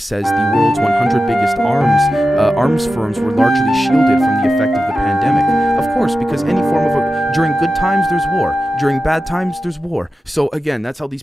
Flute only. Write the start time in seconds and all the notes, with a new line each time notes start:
0.23 G5
0.53 A5
0.76 F5
1.06 G5
1.29 F5
1.58 F5
1.81 G5
2.12 D5
3.39 G5
3.68 A5
3.85 G5
3.90 F5
4.21 G5
4.43 D#5
4.73 F5
4.91 A5
4.95 G5
6.50 G5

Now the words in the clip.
says the world's 100 biggest arms uh, arms firms were largely shielded from the effect of the pandemic. Of course because any form of a during good times there's war. During bad times there's war. So again that's how these